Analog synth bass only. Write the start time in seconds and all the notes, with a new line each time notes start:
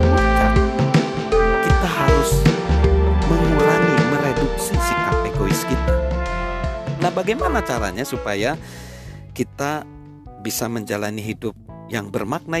Already playing: E2
0.19 A1
0.41 A1
1.32 E1
2.31 G1
2.69 D2
3.22 G1
3.45 G1
4.36 D1
5.35 F1
5.72 C2
6.26 F1
6.48 F1
7.40 C2
8.38 E1
8.77 B1
9.52 G#1